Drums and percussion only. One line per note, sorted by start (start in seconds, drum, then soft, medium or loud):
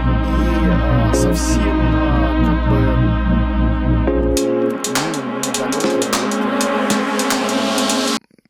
4.37 closed hi-hat medium
4.84 closed hi-hat medium
4.96 clap loud
4.96 closed hi-hat medium
5.14 closed hi-hat soft
5.43 closed hi-hat medium
5.54 closed hi-hat medium
5.72 closed hi-hat soft
5.80 snare soft
5.80 closed hi-hat soft
5.90 closed hi-hat soft
6.02 closed hi-hat medium
6.13 clap loud
6.13 closed hi-hat medium
6.31 closed hi-hat soft
6.61 closed hi-hat medium
6.90 snare soft
6.90 closed hi-hat medium
7.19 closed hi-hat medium
7.31 clap loud
7.31 closed hi-hat medium
7.49 closed hi-hat soft
7.78 closed hi-hat medium
7.89 closed hi-hat medium
8.08 closed hi-hat soft